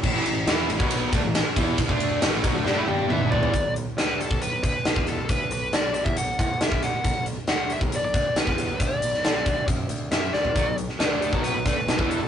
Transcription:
<<
  \new Staff \with { instrumentName = "Lead electric guitar" } { \time 4/4 \key b \minor \tempo 4 = 137 r1 | r2. e''8 d''8~ | d''8 r8 b'8 a'8 b'8 b'4 a'8 | b'8 b'8 d''8 d''16 e''16 fis''4 e''8 fis''8~ |
fis''8 r8 fis''8 e''8 d''16 d''8. b'4 | d''2 r4 e''8 d''8~ | d''8 r8 b'8 a'8 b'8 b'4 a'8 | }
  \new Staff \with { instrumentName = "Overdriven electric guitar" } { \clef bass \time 4/4 \key b \minor <a, e>16 <a, e>16 <a, e>8 <e b e'>8 <a, e>16 <b, fis b>8. <d a>16 <a, e>8 r16 <e b e'>8 | r16 <d a d'>8. <a, e a>8 <b, fis>16 <d a>16 <g d'>16 <a e'>16 <g d' g'>8 <e b>16 <g, d>16 <a, e>16 <e b>16 | r1 | r1 |
r1 | r1 | <b, fis>16 <b, fis>8 r16 <d a d'>8. <b, fis b>8 <b, fis>16 <d a>16 r16 <b, fis>16 <e b e'>8 <b, fis>16 | }
  \new Staff \with { instrumentName = "Picked electric bass" } { \clef bass \time 4/4 \key b \minor a,,16 a,,16 a,,8 e,8 a,,16 b,,8. d,16 a,,8 r16 e,8 | r16 d,8. a,,8 b,,16 d,16 g,16 a,16 g,8 e,16 g,,16 a,,16 e,16 | b,,16 b,,8 r16 d,8. b,,8 b,,16 d,16 r16 b,,16 e,8 b,,16 | d,8 b,,8 b,,8. e,16 b,,8 a,16 b,,16 b,,16 b,,16 b,,16 r16 |
b,,16 b,,8 r16 d,8. b,,8 b,,16 d,16 r16 b,,16 e,8 b,,16 | d,8 b,,8 b,,8 d,8 fis,8 d,8 fis,8 d,16 b,,16 | b,,16 b,,8 r16 d,8. b,,8 b,,16 d,16 r16 b,,16 e,8 b,,16 | }
  \new DrumStaff \with { instrumentName = "Drums" } \drummode { \time 4/4 <cymc bd>8 cymr8 <cymr sn>8 cymr16 bd16 cymr8 <bd cymr sn>8 <cymr sn>8 <bd cymr>8 | <bd cymr>16 bd16 cymr8 <cymr sn>8 <bd cymr>8 sn8 tommh16 tommh16 toml8 tomfh16 tomfh16 | <hh bd>8 hh8 <hh sn>8 hh16 bd16 hh8 <hh bd>8 <hh sn>16 bd16 <hh sn>8 | <hh bd>8 hh8 <hh sn>8 hh16 bd16 hh8 <hh bd>8 <hh sn>16 bd16 <hh sn>8 |
<hh bd>8 hh8 <hh sn>8 hh16 bd16 hh8 <hh bd>8 <hh sn>16 bd16 <hh sn>8 | <hh bd>8 hh16 sn16 <hh sn>8 <hh bd>8 <hh bd>8 hh8 <hh sn>8 sn16 tomfh16 | <hh bd>8 hh16 sn16 <hh sn>8 hh16 bd16 hh8 <hh bd>8 <hh sn>16 bd16 hh8 | }
>>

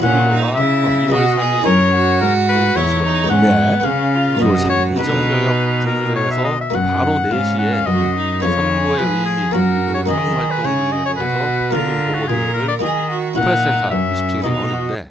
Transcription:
<<
  \new Staff \with { instrumentName = "Oboe" } { \time 3/4 \key b \major \tempo 4 = 109 fis''8. r16 e''4 dis''4 | cis''4 ais'8 b'8 cis''4 | fis''4 eis''4 dis''8 cis''8 | b'4. ais'8 cis''16 e''16 dis''16 e''16 |
\key fis \major fis''4 eis''8 fis''16 eis''16 dis''4 | cis''4 b'8 gis'8 ais'8. cis''16 | dis''8. b'16 cis''8 dis''16 cis''16 b'4 | ais'8. fis'16 gis'8 ais'16 d''16 dis''8. r16 |
\key fis \mixolydian fis''4 e''4 dis''4 | }
  \new Staff \with { instrumentName = "Violin" } { \time 3/4 \key b \major cis'8 dis'8 e'4 fis'8 gis'8 | ais'8 fis'4. e'8 dis'8 | cis'8 b8 cis'8 eis'8 fis'4 | dis'2~ dis'8 r8 |
\key fis \major r4 cis'4 fis'8 dis'8 | eis'8 gis'4. fis'4 | gis'2 fis'4 | eis'4 ais'4 gis'8 fis'8 |
\key fis \mixolydian dis'4 cis'4 dis'8 fis'8 | }
  \new Staff \with { instrumentName = "Harpsichord" } { \time 3/4 \key b \major <cis' e' fis'>2 <b dis' fis'>4 | <cis' e' ais'>2. | <gis b dis' gis'>4 <b cis' gis'>4 <ais cis' fis'>4 | <b dis' fis'>2. |
\key fis \major <ais cis' fis'>2. | <b cis' gis'>2 <ais cis' fis'>4 | <ais dis' fis'>2. | <ais eis' gis'>2 <ais dis' fis'>4 |
\key fis \mixolydian <cis' e' fis'>2 <b dis' fis'>4 | }
  \new Staff \with { instrumentName = "Harpsichord" } { \clef bass \time 3/4 \key b \major ais,4 cis4 b,4 | fis,4 gis,4 e,4 | gis,4 cis4 fis,4 | b,2~ b,8 r8 |
\key fis \major fis,4 gis,4 fis,4 | eis,4 eis4 fis,4 | dis4 cis4 b,4 | d4 ais,4 dis4 |
\key fis \mixolydian ais,4 fis,4 b,4 | }
  \new Staff \with { instrumentName = "Cello" } { \clef bass \time 3/4 \key b \major ais,4 cis4 b,4 | fis,4 gis,4 e,4 | gis,4 cis4 fis,4 | b,2~ b,8 r8 |
\key fis \major fis,4 gis,4 fis,4 | eis,4 eis4 fis,4 | dis4 cis4 b,4 | d4 ais,4 dis4 |
\key fis \mixolydian ais,4 fis,4 b,4 | }
>>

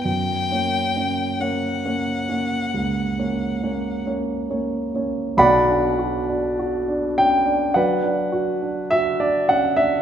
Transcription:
<<
  \new Staff \with { instrumentName = "Violin" } { \time 4/4 \key b \minor \tempo 4 = 48 g''4 fis''2 r4 | r1 | }
  \new Staff \with { instrumentName = "Grand piano" } { \time 4/4 \key b \minor << { r1 | <d'' fis'' b''>4. g''8 <b' d'' fis''>4 e''16 d''16 fis''16 e''16 | } \\ { \tuplet 3/2 { fis,8 <ais cis' cis''>8 <ais cis' cis''>8 <ais cis' cis''>8 <ais cis' cis''>8 <ais cis' cis''>8 cis,8 <ais cis' cis''>8 <ais cis' cis''>8 <ais cis' cis''>8 <ais cis' cis''>8 <ais cis' cis''>8 } | <b,, b,>16 d'16 fis'16 d'16 fis'16 d'16 cis'16 d'16 fis16 d'16 fis'16 d'16 fis'16 d'16 cis'16 d'16 | } >> }
>>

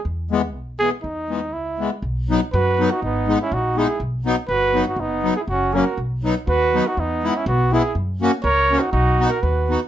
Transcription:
<<
  \new Staff \with { instrumentName = "Trumpet" } { \time 2/4 \key e \major \tempo 4 = 122 r4. gis'8 | dis'4 e'8. r16 | \key b \major r4 b'8. fis'16 | dis'8. e'16 fis'8 gis'8 |
r4 b'8. fis'16 | dis'8. gis'16 fis'8 ais'8 | r4 b'8. fis'16 | dis'8. e'16 fis'8 gis'8 |
r4 cis''8. fis'16 | fis'8. ais'16 b'8. r16 | }
  \new Staff \with { instrumentName = "Trumpet" } { \time 2/4 \key e \major r2 | r2 | \key b \major r4 fis'8. dis'16 | b8. cis'16 dis'8 e'8 |
r4 fis'8. dis'16 | b8. e'16 cis'8 fis'8 | r4 fis'8. dis'16 | b8. cis'16 b8 e'8 |
r4 ais'8. dis'16 | dis'8. fis'16 fis'8. r16 | }
  \new Staff \with { instrumentName = "Accordion" } { \time 2/4 \key e \major r8 <e gis b>8 r8 <e gis b>8 | r8 <e gis b>8 r8 <e gis b>8 | \key b \major r8 <fis b dis'>8 r8 <fis b dis'>8 | r8 <gis b dis'>8 r8 <gis b dis'>8 |
r8 <fis b dis'>8 r8 <fis b dis'>8 | r8 <fis b dis'>8 r8 <fis ais cis'>8 | r8 <fis b dis'>8 r8 <fis b dis'>8 | r8 <gis b e'>8 r8 <gis b e'>8 |
r8 <ais cis' fis'>8 r8 <ais cis' fis'>8 | r8 <b dis' fis'>8 r8 <b dis' fis'>8 | }
  \new Staff \with { instrumentName = "Upright bass" } { \clef bass \time 2/4 \key e \major e,4 b,,4 | e,4 cis,4 | \key b \major b,,4 fis,4 | gis,,4 ais,,4 |
b,,4 g,,4 | fis,,4 fis,,4 | b,,4 dis,4 | e,4 b,,4 |
fis,4 cis,4 | b,,4 dis,4 | }
>>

